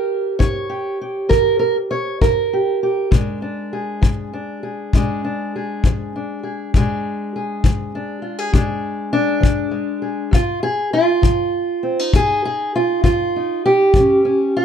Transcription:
0.00 0.68 G4 soft
0.00 0.38 A#4 loud
0.39 0.95 D#4 medium
0.39 1.29 C#5 loud
0.39 kick medium
0.69 1.00 G4 soft
1.01 2.52 G4 soft
1.29 1.84 D#3 medium
1.29 1.58 A#4 loud
1.29 kick medium
1.59 1.75 A#4 medium
1.91 2.21 C#5 medium
2.21 2.76 D#4 medium
2.21 3.72 A#4 medium
2.21 kick medium
2.53 2.82 G4 soft
2.83 3.09 G4 soft
3.11 3.66 A#2 medium
3.11 4.94 G#3 medium
3.11 3.42 D4 medium
3.11 kick medium
3.42 4.33 D4 soft
3.73 4.63 G#4 soft
4.01 4.56 F3 medium
4.01 kick medium
4.33 4.95 D4 soft
4.63 4.96 G#4 soft
4.93 5.48 A#2 medium
4.93 6.74 G#3 soft
4.93 5.23 D4 soft
4.93 5.54 G#4 soft
4.93 kick medium
5.24 6.14 D4 soft
5.56 6.42 G#4 soft
5.84 6.38 F3 medium
5.84 kick medium
6.16 6.71 D4 soft
6.43 6.70 G#4 soft
6.74 7.29 A#2 medium
6.74 8.52 G#3 medium
6.74 7.94 D4 medium
6.74 7.35 G#4 soft
6.74 kick medium
7.36 8.22 G#4 soft
7.64 8.18 F3 medium
7.64 kick medium
7.95 8.53 D4 soft
8.22 8.38 F4 soft
8.38 8.54 G#4 soft
8.53 9.07 A#2 medium
8.53 9.70 G#3 soft
8.53 9.12 D4 soft
8.53 10.01 G#4 soft
8.53 kick medium
9.13 10.33 D4 loud
9.40 9.96 F3 medium
9.40 kick medium
9.71 10.33 G#3 soft
10.02 10.29 G#4 soft
10.31 10.87 F2 medium
10.31 10.62 F4 loud
10.31 kick medium
10.63 10.93 G#4 loud
10.93 12.14 F4 loud
11.22 11.77 F3 medium
11.22 kick medium
11.83 11.99 C4 soft
11.99 13.34 D#4 soft
12.13 12.68 F2 medium
12.13 12.44 G#4 loud
12.13 kick medium
12.45 12.75 G#4 medium
12.76 13.03 F4 medium
13.03 13.57 F3 medium
13.03 13.64 F4 medium
13.03 kick medium
13.36 13.91 D#4 soft
13.66 14.54 G4 loud
13.94 14.48 D#3 medium
13.94 14.24 C#4 medium
13.94 kick medium
14.25 14.64 C#4 soft
14.57 14.64 F#4 loud

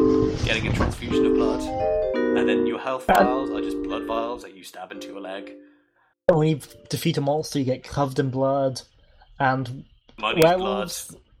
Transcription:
0.00 0.23 C4 medium
0.00 0.23 D#4 medium
0.00 0.24 G4 medium
0.00 0.27 A4 medium
1.10 1.63 C4 medium
1.10 1.63 D#4 medium
1.10 1.46 G4 medium
1.10 1.46 A4 medium
1.45 1.66 D#5 medium
1.45 1.66 A5 medium
1.67 1.80 C5 medium
1.67 1.80 G5 medium
1.80 2.01 A4 medium
1.80 2.01 D#5 medium
2.02 2.36 G4 medium
2.02 2.35 C5 medium
2.14 2.67 B3 medium
2.14 2.67 D#4 medium
2.14 2.67 F#4 medium
2.14 2.68 A#4 loud
3.18 3.88 D4 medium
3.18 3.88 F4 medium
3.18 3.89 G4 medium
3.18 4.19 A#4 loud
3.89 4.16 D4 medium
3.89 4.16 F4 medium
3.89 4.17 G4 medium
3.89 4.17 A4 loud
4.93 5.46 D4 medium
4.93 5.46 F4 medium
4.93 5.47 G4 medium
4.93 5.47 C5 medium
6.34 6.55 D4 medium
6.34 6.55 A4 medium
6.56 6.69 F4 medium
6.56 6.69 A#4 medium
6.69 6.90 A4 medium
6.69 6.89 D5 medium
6.90 7.24 A#4 soft
6.90 7.23 F5 medium
7.60 7.73 D#5 soft
7.60 7.73 A5 medium
7.74 7.94 C5 medium
7.74 7.94 F5 medium
7.95 8.08 A4 medium
7.95 8.08 D#5 medium
8.09 8.30 F4 medium
8.09 8.29 C5 medium
8.31 8.64 D#4 medium
8.31 8.63 A4 medium

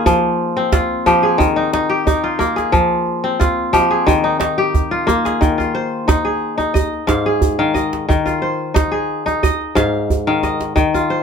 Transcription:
0.00 0.11 D#3 medium
0.00 1.66 A#3 medium
0.00 1.02 D#4 medium
0.00 0.72 F4 medium
0.00 1.12 G#4 medium
0.06 1.05 F3 medium
0.06 djembe bass medium
0.57 2.37 C4 medium
0.72 2.23 F4 medium
0.72 djembe slap medium
0.72 djembe bass medium
1.06 1.45 F3 medium
1.06 1.89 G4 medium
1.06 djembe tone medium
1.23 1.96 G#4 medium
1.38 2.78 D#3 medium
1.38 djembe bass medium
1.56 1.73 D#4 medium
1.73 2.06 D#4 medium
1.73 djembe slap medium
1.90 2.62 G4 medium
2.07 3.69 D#4 medium
2.07 djembe bass medium
2.24 3.39 F4 medium
2.39 4.32 A#3 medium
2.39 djembe tone medium
2.56 3.79 G#4 medium
2.56 djembe slap soft
2.72 3.72 F3 medium
2.72 djembe slap soft
2.72 djembe bass medium
3.07 djembe slap soft
3.24 5.04 C4 medium
3.24 djembe slap soft
3.40 4.91 F4 medium
3.40 djembe slap medium
3.40 djembe bass medium
3.73 4.12 F3 medium
3.73 4.58 G4 medium
3.73 djembe tone medium
3.91 4.64 G#4 medium
3.91 djembe slap soft
4.07 5.40 D#3 medium
4.07 djembe bass medium
4.24 4.39 D#4 medium
4.24 djembe slap soft
4.40 6.02 D#4 medium
4.40 djembe slap medium
4.58 5.31 G4 medium
4.75 djembe slap soft
4.75 djembe bass medium
4.91 5.58 F4 medium
4.91 djembe slap soft
5.07 7.00 A#3 medium
5.07 djembe slap soft
5.07 djembe tone medium
5.25 6.24 G#4 medium
5.25 djembe slap medium
5.41 6.80 D#3 medium
5.41 djembe slap soft
5.41 djembe bass medium
5.58 7.09 F4 medium
5.58 djembe tone medium
5.75 6.93 C5 medium
5.75 djembe slap soft
6.08 6.57 D#4 medium
6.08 djembe slap medium
6.08 djembe tone medium
6.08 djembe bass medium
6.25 7.26 G#4 medium
6.58 8.20 D#4 medium
6.58 djembe tone medium
6.74 7.74 D#5 medium
6.74 djembe bass medium
6.93 djembe slap soft
7.07 8.14 G#2 medium
7.07 7.58 F5 medium
7.07 djembe slap medium
7.07 djembe tone medium
7.26 8.62 G#4 medium
7.26 djembe slap soft
7.42 djembe bass medium
7.59 8.07 D#3 medium
7.59 8.59 F5 medium
7.74 8.81 D#5 medium
7.74 djembe tone medium
7.93 djembe slap medium
8.09 9.47 D#3 medium
8.09 djembe slap soft
8.09 djembe bass medium
8.26 9.77 F4 medium
8.26 djembe tone medium
8.42 9.61 C5 medium
8.42 djembe slap soft
8.74 9.25 D#4 medium
8.74 djembe slap medium
8.74 djembe tone medium
8.74 djembe bass medium
8.92 10.28 G#4 medium
9.26 10.88 D#4 medium
9.26 djembe tone medium
9.43 10.43 D#5 medium
9.43 djembe bass medium
9.61 djembe slap soft
9.75 10.81 G#2 medium
9.75 10.27 F5 medium
9.75 djembe slap medium
9.75 djembe tone medium
9.94 djembe slap soft
10.10 djembe bass medium
10.27 10.74 D#3 medium
10.27 11.22 F5 medium
10.43 11.22 D#5 medium
10.43 djembe tone medium
10.61 djembe slap medium
10.76 11.22 D#3 medium
10.76 djembe slap soft
10.76 djembe bass medium
10.94 11.22 F4 medium
10.94 djembe tone soft
11.10 11.22 C5 medium

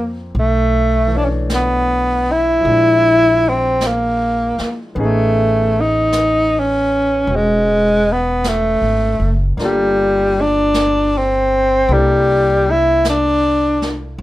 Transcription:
0.00 0.30 F2 medium
0.00 0.35 F3 soft
0.00 0.19 A#3 medium
0.00 0.34 A#3 soft
0.00 0.35 C4 soft
0.00 0.35 D4 medium
0.00 0.35 A4 soft
0.35 2.61 B1 medium
0.35 brush sweep soft
0.39 1.18 A3 medium
1.07 2.63 E3 soft
1.07 2.65 A3 soft
1.15 1.26 D4 medium
1.15 2.67 D4 medium
1.15 2.67 C#5 soft
1.25 1.27 C#4 medium
1.50 brush sweep soft
1.50 snare soft
1.50 hi-hat pedal soft
1.55 2.33 B3 medium
2.32 3.50 E4 medium
2.61 4.94 F3 soft
2.61 4.96 G#3 soft
2.65 4.54 A#1 medium
2.65 4.98 D4 soft
2.65 brush sweep soft
2.72 5.00 E4 soft
3.49 3.89 C4 medium
3.81 brush sweep soft
3.81 snare soft
3.81 hi-hat pedal medium
3.87 4.82 A#3 medium
4.58 muted upright bass stroke soft
4.58 snare soft
4.95 7.23 A1 medium
4.95 9.58 B3 medium
4.95 7.26 C#4 soft
4.95 brush sweep soft
4.99 9.60 D#4 soft
4.99 9.60 G#4 medium
5.04 5.82 A3 medium
5.81 6.60 D#4 medium
6.12 brush sweep soft
6.12 snare soft
6.12 hi-hat pedal medium
6.59 7.37 C#4 medium
7.27 8.77 E1 medium
7.27 9.58 C#4 soft
7.27 9.60 F#4 soft
7.27 brush sweep soft
7.36 8.13 G#3 medium
8.12 8.50 B3 medium
8.44 9.43 A3 medium
8.44 brush sweep soft
8.44 snare soft
8.44 hi-hat pedal medium
8.82 9.17 G#1 medium
9.20 9.56 F#1 medium
9.57 11.84 G1 medium
9.57 11.88 A#3 medium
9.57 11.89 D4 medium
9.57 11.90 F4 medium
9.57 brush sweep soft
9.57 snare soft
9.62 10.43 G3 medium
9.62 11.90 A4 medium
10.41 11.19 D4 medium
10.74 brush sweep soft
10.74 snare soft
10.74 hi-hat pedal medium
11.17 11.95 C4 medium
11.89 14.15 C2 medium
11.89 14.20 A#3 medium
11.89 14.20 D4 soft
11.89 14.20 E4 soft
11.89 14.20 A4 medium
11.89 brush sweep soft
11.93 12.72 G3 medium
12.71 13.06 E4 medium
13.05 brush sweep soft
13.05 snare soft
13.05 hi-hat pedal medium
13.09 14.00 D4 medium
13.82 snare soft
14.18 14.22 F2 medium

